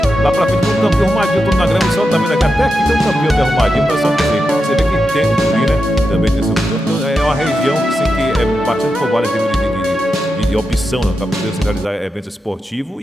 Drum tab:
HH |x-xxx-xxx-xxx-xx|x-xxx-xxx-xxx-xx|x-xxx-xxx-xxx-ox|x-xxx-xxx-xxx-xx|
CP |------------x---|------------x---|------------x---|----------------|
SD |----o-------o---|----o-------o---|----o-------o---|----------------|
BD |o-----o---o-----|o-----o-o-------|o-----o-o-o-----|o-----o-o-------|

HH |x-xxx-xxx-xxx-xx|
CP |----------------|
SD |----o-------o---|
BD |o-----o-o-o---o-|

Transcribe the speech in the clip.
Lá para frente veio um campinho arrumadinho, todo na grama, e só tá vendo aqui, até aqui tem um campinho bem arrumadinho. O pessoal, quer dizer, você vê que tem o Buri, né? Também tem seu campo. Então, é uma região que, sim, que é bastante povoada em termos de, de, de de, de opção né, para poder você realizar eventos esportivos.